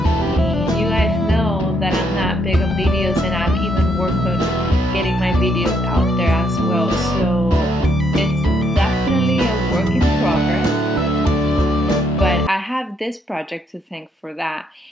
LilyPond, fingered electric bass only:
\new Staff \with { instrumentName = "Fingered electric bass" } { \clef bass \time 4/4 \key e \minor \tempo 4 = 96 e,,8 e,,8 e,,8 e,8 e,8 d,8 b,,8 e,,8 | e,,8 e,,8 e,,8 b,,8 e,,8 b,,8 e,,8 b,,8 | b,,8 b,,8 b,,8 b,8 b,8 a,8 fis,,8 b,,8 | d,8 d,8 d,8 a,8 b,,8 fis,8 b,,8 e,8 |
d,8 d,8 a,8 d,8 d,8 d,8 d,8 d,8 | }